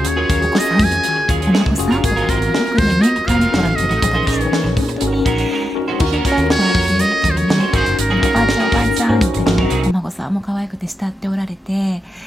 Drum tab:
CC |----------------|----------------|----------------|x---------------|
HH |x-xx--oxx-xx--xx|xxxx-xoxxxxx-xxx|x-xx--oxx-xx----|-xxx-xoxx-xx-xxx|
SD |----o-------o---|----o-------o---|--o-oo----------|--o-oo------o---|
BD |--o---o---o--o--|o-o---o---o-----|o-o---o---o-----|o-o---o---o---o-|

CC |----------------|
HH |x-xx-xoxx-xx--xx|
SD |----oo------o---|
BD |--o---o---o--o--|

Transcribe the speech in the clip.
お子さんとかお孫さんとかがねよくね面会に来られてる方でしたね。本当によく頻繁に来られていたりね。あのおばあちゃんおばあちゃん言ってねお孫さんも可愛くて慕っておられて